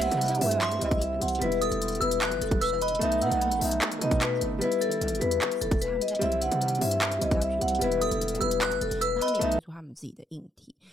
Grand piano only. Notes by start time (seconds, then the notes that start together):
Already playing: G3 C4 E4
0.39 G3 C4
0.44 E4
0.79 G3 C4
0.84 E4
1.19 G3 C4
1.24 E4
1.39 G3 B3
1.44 E4
1.99 G3 B3
2.04 E4
2.99 A3 B3
3.04 D#4
3.59 A3 B3
3.64 D#4
3.99 A3 B3
4.04 D#4
4.39 A3 B3
4.44 D#4
4.59 G3 B3
4.64 E4
5.19 G3 B3
5.24 E4
6.19 G3 C4
6.24 E4
6.79 G3 C4
6.84 E4
7.19 G3 C4
7.24 E4
7.59 G3 C4
7.64 E4
7.79 G3 B3
7.84 E4
8.39 G3 B3
8.44 E4
9.39 A3 B3
9.44 D#4